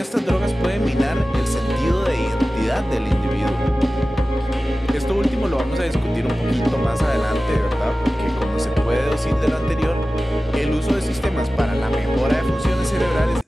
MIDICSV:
0, 0, Header, 1, 8, 480
1, 0, Start_track
1, 0, Key_signature, -5, "minor"
1, 0, Tempo, 705882
1, 201, Time_signature, 4, 2, 24, 8
1, 9118, End_track
2, 0, Start_track
2, 0, Title_t, "Muted trumpet"
2, 0, Program_c, 0, 59
2, 685, Note_on_c, 0, 73, 105
2, 1135, Note_off_c, 0, 73, 0
2, 1167, Note_on_c, 0, 72, 109
2, 1387, Note_off_c, 0, 72, 0
2, 1410, Note_on_c, 0, 70, 100
2, 1898, Note_on_c, 0, 68, 91
2, 1908, Note_off_c, 0, 70, 0
2, 3809, Note_off_c, 0, 68, 0
2, 4536, Note_on_c, 0, 73, 111
2, 5020, Note_on_c, 0, 72, 112
2, 5030, Note_off_c, 0, 73, 0
2, 5257, Note_on_c, 0, 70, 101
2, 5267, Note_off_c, 0, 72, 0
2, 5737, Note_on_c, 0, 73, 96
2, 5747, Note_off_c, 0, 70, 0
2, 7649, Note_off_c, 0, 73, 0
2, 8371, Note_on_c, 0, 73, 113
2, 8818, Note_off_c, 0, 73, 0
2, 8852, Note_on_c, 0, 72, 112
2, 9070, Note_off_c, 0, 72, 0
2, 9090, Note_on_c, 0, 70, 99
2, 9118, Note_off_c, 0, 70, 0
2, 9118, End_track
3, 0, Start_track
3, 0, Title_t, "Tonewheel organ"
3, 0, Program_c, 1, 16
3, 193, Note_on_c, 1, 58, 100
3, 201, Note_on_c, 1, 61, 87
3, 207, Note_on_c, 1, 68, 108
3, 892, Note_off_c, 1, 58, 0
3, 896, Note_off_c, 1, 61, 0
3, 899, Note_off_c, 1, 68, 0
3, 915, Note_on_c, 1, 58, 90
3, 918, Note_on_c, 1, 61, 83
3, 924, Note_on_c, 1, 68, 98
3, 1377, Note_off_c, 1, 58, 0
3, 1379, Note_off_c, 1, 61, 0
3, 1381, Note_off_c, 1, 68, 0
3, 1403, Note_on_c, 1, 60, 80
3, 1408, Note_on_c, 1, 61, 70
3, 1409, Note_on_c, 1, 68, 84
3, 1857, Note_off_c, 1, 60, 0
3, 1859, Note_off_c, 1, 61, 0
3, 1860, Note_off_c, 1, 68, 0
3, 1882, Note_on_c, 1, 60, 88
3, 1886, Note_on_c, 1, 61, 88
3, 1890, Note_on_c, 1, 70, 98
3, 2097, Note_off_c, 1, 60, 0
3, 2099, Note_off_c, 1, 61, 0
3, 2101, Note_off_c, 1, 70, 0
3, 2114, Note_on_c, 1, 60, 97
3, 2123, Note_on_c, 1, 61, 94
3, 2128, Note_on_c, 1, 68, 105
3, 2812, Note_off_c, 1, 60, 0
3, 2817, Note_off_c, 1, 61, 0
3, 2820, Note_off_c, 1, 68, 0
3, 2838, Note_on_c, 1, 60, 86
3, 2843, Note_on_c, 1, 61, 79
3, 2846, Note_on_c, 1, 68, 102
3, 3299, Note_off_c, 1, 60, 0
3, 3301, Note_off_c, 1, 61, 0
3, 3302, Note_off_c, 1, 68, 0
3, 3320, Note_on_c, 1, 60, 80
3, 3324, Note_on_c, 1, 61, 74
3, 3327, Note_on_c, 1, 68, 88
3, 3775, Note_off_c, 1, 60, 0
3, 3778, Note_off_c, 1, 61, 0
3, 3779, Note_off_c, 1, 68, 0
3, 3800, Note_on_c, 1, 60, 89
3, 3805, Note_on_c, 1, 61, 83
3, 3806, Note_on_c, 1, 70, 103
3, 4016, Note_off_c, 1, 60, 0
3, 4018, Note_off_c, 1, 61, 0
3, 4018, Note_off_c, 1, 70, 0
3, 4033, Note_on_c, 1, 58, 99
3, 4041, Note_on_c, 1, 63, 90
3, 4047, Note_on_c, 1, 68, 104
3, 4732, Note_off_c, 1, 58, 0
3, 4736, Note_off_c, 1, 63, 0
3, 4739, Note_off_c, 1, 68, 0
3, 4760, Note_on_c, 1, 58, 97
3, 4764, Note_on_c, 1, 63, 83
3, 4769, Note_on_c, 1, 68, 94
3, 5219, Note_off_c, 1, 58, 0
3, 5222, Note_off_c, 1, 63, 0
3, 5224, Note_off_c, 1, 68, 0
3, 5239, Note_on_c, 1, 58, 79
3, 5244, Note_on_c, 1, 63, 69
3, 5247, Note_on_c, 1, 68, 84
3, 5695, Note_off_c, 1, 58, 0
3, 5698, Note_off_c, 1, 63, 0
3, 5699, Note_off_c, 1, 68, 0
3, 5716, Note_on_c, 1, 58, 93
3, 5721, Note_on_c, 1, 63, 89
3, 5725, Note_on_c, 1, 70, 105
3, 5934, Note_off_c, 1, 58, 0
3, 5936, Note_off_c, 1, 63, 0
3, 5938, Note_off_c, 1, 70, 0
3, 5955, Note_on_c, 1, 58, 100
3, 5959, Note_on_c, 1, 63, 86
3, 5968, Note_on_c, 1, 68, 108
3, 6653, Note_off_c, 1, 58, 0
3, 6655, Note_off_c, 1, 63, 0
3, 6660, Note_off_c, 1, 68, 0
3, 6680, Note_on_c, 1, 58, 94
3, 6683, Note_on_c, 1, 63, 84
3, 6685, Note_on_c, 1, 68, 105
3, 7140, Note_off_c, 1, 58, 0
3, 7141, Note_off_c, 1, 63, 0
3, 7142, Note_off_c, 1, 68, 0
3, 7160, Note_on_c, 1, 58, 78
3, 7165, Note_on_c, 1, 63, 71
3, 7166, Note_on_c, 1, 68, 81
3, 7616, Note_off_c, 1, 58, 0
3, 7618, Note_off_c, 1, 63, 0
3, 7619, Note_off_c, 1, 68, 0
3, 7637, Note_on_c, 1, 58, 93
3, 7642, Note_on_c, 1, 63, 81
3, 7645, Note_on_c, 1, 70, 95
3, 7854, Note_off_c, 1, 58, 0
3, 7856, Note_off_c, 1, 63, 0
3, 7858, Note_off_c, 1, 70, 0
3, 7872, Note_on_c, 1, 58, 100
3, 7880, Note_on_c, 1, 61, 83
3, 7885, Note_on_c, 1, 68, 111
3, 8571, Note_off_c, 1, 58, 0
3, 8576, Note_off_c, 1, 61, 0
3, 8578, Note_off_c, 1, 68, 0
3, 8598, Note_on_c, 1, 58, 93
3, 8602, Note_on_c, 1, 61, 82
3, 8607, Note_on_c, 1, 68, 101
3, 9059, Note_off_c, 1, 58, 0
3, 9060, Note_off_c, 1, 61, 0
3, 9063, Note_off_c, 1, 68, 0
3, 9077, Note_on_c, 1, 60, 82
3, 9082, Note_on_c, 1, 61, 73
3, 9084, Note_on_c, 1, 68, 82
3, 9118, Note_off_c, 1, 60, 0
3, 9118, Note_off_c, 1, 61, 0
3, 9118, Note_off_c, 1, 68, 0
3, 9118, End_track
4, 0, Start_track
4, 0, Title_t, "Felt piano"
4, 0, Program_c, 2, 0
4, 7882, Note_on_c, 2, 58, 84
4, 7998, Control_c, 2, 64, 127
4, 8820, Note_off_c, 2, 58, 0
4, 8843, Note_on_c, 2, 58, 109
4, 9118, Note_off_c, 2, 58, 0
4, 9118, End_track
5, 0, Start_track
5, 0, Title_t, "String section"
5, 0, Program_c, 3, 48
5, 7871, Note_on_c, 3, 56, 65
5, 7872, Note_on_c, 3, 58, 79
5, 7873, Note_on_c, 3, 49, 80
5, 9118, Note_off_c, 3, 49, 0
5, 9118, Note_off_c, 3, 56, 0
5, 9118, Note_off_c, 3, 58, 0
5, 9118, End_track
6, 0, Start_track
6, 0, Title_t, "Fingered electric bass"
6, 0, Program_c, 4, 33
6, 201, Note_on_c, 4, 34, 100
6, 901, Note_off_c, 4, 34, 0
6, 910, Note_on_c, 4, 34, 75
6, 2095, Note_off_c, 4, 34, 0
6, 2117, Note_on_c, 4, 34, 94
6, 2469, Note_off_c, 4, 34, 0
6, 2499, Note_on_c, 4, 34, 81
6, 2822, Note_off_c, 4, 34, 0
6, 2845, Note_on_c, 4, 34, 82
6, 4023, Note_off_c, 4, 34, 0
6, 4045, Note_on_c, 4, 34, 101
6, 4743, Note_off_c, 4, 34, 0
6, 4764, Note_on_c, 4, 34, 82
6, 5943, Note_off_c, 4, 34, 0
6, 5963, Note_on_c, 4, 34, 96
6, 6312, Note_off_c, 4, 34, 0
6, 6335, Note_on_c, 4, 34, 83
6, 6660, Note_off_c, 4, 34, 0
6, 6681, Note_on_c, 4, 34, 87
6, 7638, Note_off_c, 4, 34, 0
6, 7642, Note_on_c, 4, 36, 90
6, 7857, Note_off_c, 4, 36, 0
6, 7881, Note_on_c, 4, 34, 95
6, 8581, Note_off_c, 4, 34, 0
6, 8600, Note_on_c, 4, 34, 81
6, 9118, Note_off_c, 4, 34, 0
6, 9118, End_track
7, 0, Start_track
7, 0, Title_t, "Darbuka"
7, 198, Note_on_c, 9, 63, 36
7, 266, Note_off_c, 9, 63, 0
7, 437, Note_on_c, 9, 63, 100
7, 505, Note_off_c, 9, 63, 0
7, 583, Note_on_c, 9, 63, 49
7, 651, Note_off_c, 9, 63, 0
7, 679, Note_on_c, 9, 63, 39
7, 747, Note_off_c, 9, 63, 0
7, 914, Note_on_c, 9, 63, 99
7, 982, Note_off_c, 9, 63, 0
7, 1054, Note_on_c, 9, 63, 55
7, 1122, Note_off_c, 9, 63, 0
7, 1157, Note_on_c, 9, 63, 41
7, 1225, Note_off_c, 9, 63, 0
7, 1399, Note_on_c, 9, 63, 88
7, 1467, Note_off_c, 9, 63, 0
7, 1539, Note_on_c, 9, 63, 54
7, 1607, Note_off_c, 9, 63, 0
7, 1644, Note_on_c, 9, 63, 39
7, 1712, Note_off_c, 9, 63, 0
7, 1875, Note_on_c, 9, 63, 90
7, 1943, Note_off_c, 9, 63, 0
7, 2016, Note_on_c, 9, 63, 50
7, 2084, Note_off_c, 9, 63, 0
7, 2118, Note_on_c, 9, 63, 41
7, 2186, Note_off_c, 9, 63, 0
7, 2360, Note_on_c, 9, 63, 86
7, 2428, Note_off_c, 9, 63, 0
7, 2489, Note_on_c, 9, 63, 56
7, 2557, Note_off_c, 9, 63, 0
7, 2601, Note_on_c, 9, 63, 38
7, 2669, Note_off_c, 9, 63, 0
7, 2839, Note_on_c, 9, 63, 92
7, 2907, Note_off_c, 9, 63, 0
7, 2972, Note_on_c, 9, 63, 57
7, 3040, Note_off_c, 9, 63, 0
7, 3079, Note_on_c, 9, 63, 37
7, 3147, Note_off_c, 9, 63, 0
7, 3322, Note_on_c, 9, 63, 98
7, 3390, Note_off_c, 9, 63, 0
7, 3464, Note_on_c, 9, 63, 58
7, 3532, Note_off_c, 9, 63, 0
7, 3565, Note_on_c, 9, 63, 41
7, 3633, Note_off_c, 9, 63, 0
7, 3807, Note_on_c, 9, 63, 93
7, 3875, Note_off_c, 9, 63, 0
7, 3938, Note_on_c, 9, 63, 49
7, 4006, Note_off_c, 9, 63, 0
7, 4046, Note_on_c, 9, 63, 44
7, 4114, Note_off_c, 9, 63, 0
7, 4282, Note_on_c, 9, 63, 91
7, 4350, Note_off_c, 9, 63, 0
7, 4418, Note_on_c, 9, 63, 52
7, 4486, Note_off_c, 9, 63, 0
7, 4523, Note_on_c, 9, 63, 41
7, 4591, Note_off_c, 9, 63, 0
7, 4757, Note_on_c, 9, 63, 94
7, 4825, Note_off_c, 9, 63, 0
7, 4905, Note_on_c, 9, 63, 54
7, 4973, Note_off_c, 9, 63, 0
7, 5013, Note_on_c, 9, 63, 39
7, 5081, Note_off_c, 9, 63, 0
7, 5248, Note_on_c, 9, 63, 88
7, 5316, Note_off_c, 9, 63, 0
7, 5383, Note_on_c, 9, 63, 52
7, 5451, Note_off_c, 9, 63, 0
7, 5481, Note_on_c, 9, 63, 41
7, 5549, Note_off_c, 9, 63, 0
7, 5723, Note_on_c, 9, 63, 90
7, 5791, Note_off_c, 9, 63, 0
7, 5860, Note_on_c, 9, 63, 52
7, 5928, Note_off_c, 9, 63, 0
7, 5967, Note_on_c, 9, 63, 45
7, 6035, Note_off_c, 9, 63, 0
7, 6202, Note_on_c, 9, 63, 100
7, 6270, Note_off_c, 9, 63, 0
7, 6334, Note_on_c, 9, 63, 55
7, 6402, Note_off_c, 9, 63, 0
7, 6438, Note_on_c, 9, 63, 39
7, 6506, Note_off_c, 9, 63, 0
7, 6678, Note_on_c, 9, 63, 96
7, 6746, Note_off_c, 9, 63, 0
7, 6817, Note_on_c, 9, 63, 56
7, 6885, Note_off_c, 9, 63, 0
7, 6914, Note_on_c, 9, 63, 42
7, 6982, Note_off_c, 9, 63, 0
7, 7163, Note_on_c, 9, 63, 88
7, 7231, Note_off_c, 9, 63, 0
7, 7289, Note_on_c, 9, 63, 56
7, 7357, Note_off_c, 9, 63, 0
7, 7400, Note_on_c, 9, 63, 38
7, 7468, Note_off_c, 9, 63, 0
7, 7640, Note_on_c, 9, 63, 103
7, 7708, Note_off_c, 9, 63, 0
7, 7772, Note_on_c, 9, 63, 54
7, 7840, Note_off_c, 9, 63, 0
7, 7878, Note_on_c, 9, 63, 42
7, 7946, Note_off_c, 9, 63, 0
7, 8113, Note_on_c, 9, 63, 89
7, 8181, Note_off_c, 9, 63, 0
7, 8254, Note_on_c, 9, 63, 58
7, 8322, Note_off_c, 9, 63, 0
7, 8358, Note_on_c, 9, 63, 36
7, 8426, Note_off_c, 9, 63, 0
7, 8601, Note_on_c, 9, 63, 93
7, 8669, Note_off_c, 9, 63, 0
7, 8736, Note_on_c, 9, 63, 57
7, 8804, Note_off_c, 9, 63, 0
7, 8837, Note_on_c, 9, 63, 41
7, 8905, Note_off_c, 9, 63, 0
7, 9079, Note_on_c, 9, 63, 82
7, 9118, Note_off_c, 9, 63, 0
7, 9118, End_track
8, 0, Start_track
8, 0, Title_t, "Drums"
8, 109, Note_on_c, 9, 38, 70
8, 177, Note_off_c, 9, 38, 0
8, 198, Note_on_c, 9, 51, 93
8, 199, Note_on_c, 9, 36, 109
8, 266, Note_off_c, 9, 51, 0
8, 267, Note_off_c, 9, 36, 0
8, 439, Note_on_c, 9, 51, 71
8, 507, Note_off_c, 9, 51, 0
8, 579, Note_on_c, 9, 38, 54
8, 647, Note_off_c, 9, 38, 0
8, 676, Note_on_c, 9, 38, 126
8, 679, Note_on_c, 9, 51, 92
8, 744, Note_off_c, 9, 38, 0
8, 747, Note_off_c, 9, 51, 0
8, 812, Note_on_c, 9, 36, 83
8, 880, Note_off_c, 9, 36, 0
8, 908, Note_on_c, 9, 36, 96
8, 917, Note_on_c, 9, 46, 77
8, 976, Note_off_c, 9, 36, 0
8, 985, Note_off_c, 9, 46, 0
8, 1156, Note_on_c, 9, 51, 81
8, 1224, Note_off_c, 9, 51, 0
8, 1290, Note_on_c, 9, 36, 103
8, 1358, Note_off_c, 9, 36, 0
8, 1396, Note_on_c, 9, 51, 66
8, 1464, Note_off_c, 9, 51, 0
8, 1633, Note_on_c, 9, 51, 83
8, 1642, Note_on_c, 9, 38, 99
8, 1701, Note_off_c, 9, 51, 0
8, 1710, Note_off_c, 9, 38, 0
8, 1777, Note_on_c, 9, 38, 54
8, 1845, Note_off_c, 9, 38, 0
8, 1881, Note_on_c, 9, 51, 62
8, 1949, Note_off_c, 9, 51, 0
8, 2113, Note_on_c, 9, 36, 111
8, 2119, Note_on_c, 9, 51, 79
8, 2181, Note_off_c, 9, 36, 0
8, 2187, Note_off_c, 9, 51, 0
8, 2251, Note_on_c, 9, 51, 42
8, 2319, Note_off_c, 9, 51, 0
8, 2363, Note_on_c, 9, 51, 67
8, 2431, Note_off_c, 9, 51, 0
8, 2497, Note_on_c, 9, 36, 97
8, 2565, Note_off_c, 9, 36, 0
8, 2593, Note_on_c, 9, 51, 94
8, 2602, Note_on_c, 9, 38, 116
8, 2661, Note_off_c, 9, 51, 0
8, 2670, Note_off_c, 9, 38, 0
8, 2736, Note_on_c, 9, 36, 86
8, 2804, Note_off_c, 9, 36, 0
8, 2839, Note_on_c, 9, 51, 65
8, 2840, Note_on_c, 9, 36, 90
8, 2907, Note_off_c, 9, 51, 0
8, 2908, Note_off_c, 9, 36, 0
8, 3076, Note_on_c, 9, 51, 93
8, 3144, Note_off_c, 9, 51, 0
8, 3322, Note_on_c, 9, 51, 66
8, 3325, Note_on_c, 9, 38, 55
8, 3390, Note_off_c, 9, 51, 0
8, 3393, Note_off_c, 9, 38, 0
8, 3560, Note_on_c, 9, 51, 88
8, 3569, Note_on_c, 9, 38, 126
8, 3628, Note_off_c, 9, 51, 0
8, 3637, Note_off_c, 9, 38, 0
8, 3698, Note_on_c, 9, 38, 45
8, 3766, Note_off_c, 9, 38, 0
8, 3798, Note_on_c, 9, 51, 56
8, 3866, Note_off_c, 9, 51, 0
8, 3944, Note_on_c, 9, 51, 38
8, 4012, Note_off_c, 9, 51, 0
8, 4037, Note_on_c, 9, 51, 84
8, 4044, Note_on_c, 9, 36, 110
8, 4105, Note_off_c, 9, 51, 0
8, 4112, Note_off_c, 9, 36, 0
8, 4280, Note_on_c, 9, 51, 73
8, 4348, Note_off_c, 9, 51, 0
8, 4425, Note_on_c, 9, 38, 50
8, 4493, Note_off_c, 9, 38, 0
8, 4521, Note_on_c, 9, 51, 78
8, 4529, Note_on_c, 9, 38, 116
8, 4589, Note_off_c, 9, 51, 0
8, 4597, Note_off_c, 9, 38, 0
8, 4653, Note_on_c, 9, 36, 94
8, 4721, Note_off_c, 9, 36, 0
8, 4761, Note_on_c, 9, 36, 93
8, 4767, Note_on_c, 9, 46, 80
8, 4829, Note_off_c, 9, 36, 0
8, 4835, Note_off_c, 9, 46, 0
8, 5000, Note_on_c, 9, 51, 84
8, 5068, Note_off_c, 9, 51, 0
8, 5137, Note_on_c, 9, 36, 102
8, 5205, Note_off_c, 9, 36, 0
8, 5242, Note_on_c, 9, 51, 64
8, 5310, Note_off_c, 9, 51, 0
8, 5479, Note_on_c, 9, 51, 93
8, 5485, Note_on_c, 9, 38, 108
8, 5547, Note_off_c, 9, 51, 0
8, 5553, Note_off_c, 9, 38, 0
8, 5626, Note_on_c, 9, 38, 53
8, 5694, Note_off_c, 9, 38, 0
8, 5723, Note_on_c, 9, 51, 54
8, 5791, Note_off_c, 9, 51, 0
8, 5960, Note_on_c, 9, 36, 106
8, 5960, Note_on_c, 9, 51, 90
8, 6028, Note_off_c, 9, 36, 0
8, 6028, Note_off_c, 9, 51, 0
8, 6092, Note_on_c, 9, 51, 43
8, 6160, Note_off_c, 9, 51, 0
8, 6198, Note_on_c, 9, 51, 73
8, 6266, Note_off_c, 9, 51, 0
8, 6333, Note_on_c, 9, 36, 92
8, 6401, Note_off_c, 9, 36, 0
8, 6439, Note_on_c, 9, 51, 78
8, 6444, Note_on_c, 9, 38, 122
8, 6507, Note_off_c, 9, 51, 0
8, 6512, Note_off_c, 9, 38, 0
8, 6581, Note_on_c, 9, 36, 95
8, 6649, Note_off_c, 9, 36, 0
8, 6679, Note_on_c, 9, 36, 105
8, 6684, Note_on_c, 9, 51, 64
8, 6747, Note_off_c, 9, 36, 0
8, 6752, Note_off_c, 9, 51, 0
8, 6923, Note_on_c, 9, 51, 90
8, 6991, Note_off_c, 9, 51, 0
8, 7167, Note_on_c, 9, 38, 46
8, 7168, Note_on_c, 9, 51, 67
8, 7235, Note_off_c, 9, 38, 0
8, 7236, Note_off_c, 9, 51, 0
8, 7407, Note_on_c, 9, 51, 94
8, 7412, Note_on_c, 9, 38, 107
8, 7475, Note_off_c, 9, 51, 0
8, 7480, Note_off_c, 9, 38, 0
8, 7547, Note_on_c, 9, 38, 42
8, 7615, Note_off_c, 9, 38, 0
8, 7639, Note_on_c, 9, 51, 63
8, 7707, Note_off_c, 9, 51, 0
8, 7780, Note_on_c, 9, 51, 42
8, 7848, Note_off_c, 9, 51, 0
8, 7879, Note_on_c, 9, 36, 103
8, 7884, Note_on_c, 9, 51, 93
8, 7947, Note_off_c, 9, 36, 0
8, 7952, Note_off_c, 9, 51, 0
8, 8118, Note_on_c, 9, 51, 66
8, 8186, Note_off_c, 9, 51, 0
8, 8268, Note_on_c, 9, 38, 48
8, 8336, Note_off_c, 9, 38, 0
8, 8363, Note_on_c, 9, 51, 81
8, 8373, Note_on_c, 9, 38, 116
8, 8431, Note_off_c, 9, 51, 0
8, 8441, Note_off_c, 9, 38, 0
8, 8490, Note_on_c, 9, 36, 100
8, 8558, Note_off_c, 9, 36, 0
8, 8594, Note_on_c, 9, 46, 86
8, 8598, Note_on_c, 9, 36, 108
8, 8662, Note_off_c, 9, 46, 0
8, 8666, Note_off_c, 9, 36, 0
8, 8841, Note_on_c, 9, 51, 78
8, 8909, Note_off_c, 9, 51, 0
8, 8971, Note_on_c, 9, 36, 94
8, 9039, Note_off_c, 9, 36, 0
8, 9086, Note_on_c, 9, 51, 59
8, 9118, Note_off_c, 9, 51, 0
8, 9118, End_track
0, 0, End_of_file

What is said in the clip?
estas drogas pueden minar el sentido de identidad del individuo. Esto último lo vamos a discutir un poquito más adelante, ¿verdad? Porque como se puede deducir de lo anterior, el uso de sistemas para la mejora de funciones cerebrales